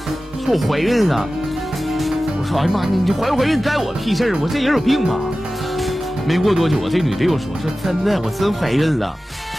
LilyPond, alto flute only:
\new Staff \with { instrumentName = "Alto flute" } { \time 4/4 \key g \minor \tempo 4 = 108 ees'8 c'4 d'8. ees'8 fis'16 ees'4 | d'8 b4 cis'8. r8 g'16 e'4 | d'8 fis'4 g'16 fis'4~ fis'16 fis'4 | ees'8 c'4 d'8. f'8 g'16 f'4 | }